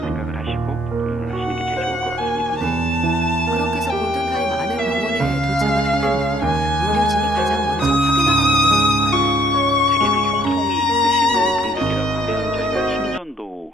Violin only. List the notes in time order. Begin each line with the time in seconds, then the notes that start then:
1.33 F#5
2.18 G#5
2.60 A5
3.90 G5
4.78 E5
5.19 F5
6.44 G#5
7.82 D#6
9.13 C#6
10.44 A#5
11.79 D#5